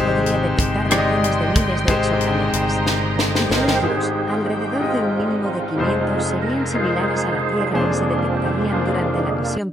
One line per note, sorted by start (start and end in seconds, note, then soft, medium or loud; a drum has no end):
0.00 0.54 G#1 medium
0.00 0.86 C3 medium
0.00 3.80 D#3 soft
0.00 0.69 G#3 medium
0.00 3.80 G#3 soft
0.00 3.80 C4 soft
0.00 0.69 D#4 medium
0.00 0.70 G4 medium
0.00 3.80 G4 medium
0.00 0.70 C5 medium
0.00 3.81 D#5 medium
0.00 3.80 G5 medium
0.00 3.80 C6 medium
0.26 closed hi-hat soft
0.58 1.52 G1 medium
0.58 kick medium
0.58 closed hi-hat medium
0.88 1.66 G#3 medium
0.88 1.66 D#4 medium
0.88 1.67 G4 medium
0.88 0.97 D5 medium
0.88 closed hi-hat medium
0.92 cross-stick loud
0.98 1.71 D#5 medium
1.24 closed hi-hat soft
1.55 1.86 G1 medium
1.55 kick medium
1.55 closed hi-hat medium
1.87 2.49 G#1 medium
1.87 2.82 C3 medium
1.87 2.64 G#3 medium
1.87 2.65 D#4 medium
1.87 2.65 G4 medium
1.87 2.66 C5 medium
1.87 3.81 A#5 medium
1.87 kick medium
1.87 closed hi-hat medium
2.21 closed hi-hat soft
2.53 3.47 G1 medium
2.53 closed hi-hat medium
2.87 snare soft
3.19 snare medium
3.35 3.50 G4 soft
3.35 3.50 C5 soft
3.35 snare medium
3.50 3.80 G1 medium
3.50 3.67 A#4 soft
3.50 3.81 C5 medium
3.50 3.67 D#5 medium
3.50 snare medium
3.67 3.83 C5 soft
3.67 3.98 G5 soft
3.67 snare medium
3.81 5.74 G#1 soft
3.81 5.74 G#2 soft
3.81 4.27 G#2 soft
3.81 4.59 G#3 medium
3.81 7.70 G#3 medium
3.81 7.70 C4 medium
3.81 4.78 C4 soft
3.81 7.69 D#4 soft
3.81 4.60 D#4 soft
3.81 4.77 D#4 soft
3.81 4.60 G4 soft
3.81 4.27 G4 soft
3.81 4.34 G#4 medium
3.81 4.61 C5 medium
3.81 5.76 G5 medium
4.33 4.48 F4 soft
4.47 4.81 G4 soft
4.79 5.57 G#3 soft
4.79 5.45 C4 soft
4.79 5.57 D#4 soft
4.79 5.31 F4 medium
4.79 5.58 G4 soft
4.79 5.58 D#5 medium
5.28 5.44 D#4 medium
5.45 5.78 G#3 soft
5.45 6.40 C4 soft
5.45 6.29 F4 medium
5.76 7.70 F1 soft
5.76 7.70 F2 soft
5.76 6.22 F3 soft
5.76 5.84 G3 soft
5.76 6.22 G#3 soft
5.76 6.55 D#4 soft
5.76 6.23 D#4 soft
5.76 7.72 F4 medium
5.76 6.56 F4 medium
5.76 6.56 C5 medium
5.83 6.58 G#3 medium
6.26 6.34 G#4 medium
6.42 6.77 A#4 medium
6.74 7.52 G#3 soft
6.74 7.53 D#4 soft
6.74 7.70 D#4 soft
6.74 7.53 F4 soft
6.74 7.70 G#4 soft
6.74 6.84 A#4 soft
6.74 7.39 C5 medium
6.84 7.57 C5 medium
7.40 7.71 C5 medium
7.71 9.58 F1 soft
7.71 9.58 F2 soft
7.71 9.58 F2 medium
7.71 8.67 F3 soft
7.71 8.67 G#3 soft
7.71 9.58 G#3 medium
7.71 8.50 A#3 medium
7.71 9.58 A#3 medium
7.71 8.67 C4 soft
7.71 9.58 C4 medium
7.71 7.80 C#4 soft
7.71 8.67 D4 soft
7.71 9.58 D4 medium
7.71 8.18 G#4 medium
7.71 8.51 G#4 soft
7.71 8.51 C5 medium
7.79 8.54 D4 medium
8.19 8.36 F4 medium
8.37 8.52 G4 medium
8.69 9.03 G#3 soft
8.69 9.48 A#3 soft
8.69 9.04 D4 soft
8.69 9.49 D4 soft
8.69 9.21 F4 medium
8.69 9.49 G#4 soft
8.74 9.50 C5 soft
9.04 9.34 F3 soft
9.04 9.34 G#3 soft
9.04 9.34 D4 soft
9.19 9.37 D#4 medium
9.37 9.58 A#3 soft
9.37 9.58 F4 medium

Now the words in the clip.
podría detectar decenas de miles de exoplanetas. De ellos, alrededor de un mínimo de 500 serían similares a la Tierra y se detectarían durante la misión